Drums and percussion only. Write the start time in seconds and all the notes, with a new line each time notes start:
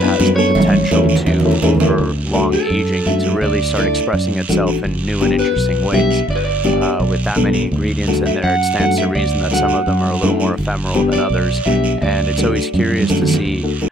0.20 cowbell, high conga, low timbale, short guiro
0.38 short guiro
0.55 cowbell, high conga, long guiro
0.68 high conga
0.91 cowbell, high conga, high timbale, short guiro
1.04 low conga
1.09 short guiro
1.15 low conga
1.27 cowbell, low timbale, long guiro
1.40 low conga
1.51 low conga
1.62 cowbell, low timbale, short guiro
1.75 low conga
1.80 low timbale, short guiro
1.87 low conga
1.98 high conga, long guiro
2.34 high conga, short guiro
2.52 short guiro
2.70 high conga, long guiro
3.05 high conga, short guiro
3.23 high conga, short guiro
3.41 high conga, long guiro
3.77 high conga, short guiro
3.95 short guiro
4.13 high conga, long guiro
4.49 high conga, short guiro
4.67 short guiro
4.84 high conga, long guiro
5.21 high conga, short guiro
5.39 short guiro
5.56 high conga, long guiro
5.93 high conga, short guiro
6.11 short guiro
6.29 high conga, long guiro
6.64 high conga, short guiro
6.81 short guiro
7.00 high conga, long guiro
7.35 high conga, short guiro
7.53 high conga, short guiro
7.72 high conga, long guiro
8.07 high conga, short guiro
8.26 short guiro
8.43 high conga, long guiro
8.79 high conga, short guiro
8.97 short guiro
9.15 high conga, long guiro
9.51 high conga, short guiro
9.68 short guiro
9.86 high conga, long guiro
10.05 high conga
10.22 high conga, short guiro
10.40 short guiro
10.58 high conga, long guiro
10.94 high conga, short guiro
11.12 short guiro
11.29 high conga, long guiro
11.66 high conga, short guiro
11.84 short guiro
12.02 high conga, long guiro
12.38 high conga, short guiro
12.56 short guiro
12.74 high conga, long guiro
12.86 high conga
12.98 high conga
13.10 low conga, short guiro
13.22 low conga
13.27 short guiro
13.34 low conga
13.45 high conga, long guiro
13.81 high conga, short guiro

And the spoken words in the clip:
has the potential to, over long aging, to really start expressing itself in new and interesting ways. Uh, with that many ingredients in there, it stands to reason that some of them are a little more ephemeral than others. And it's always curious to see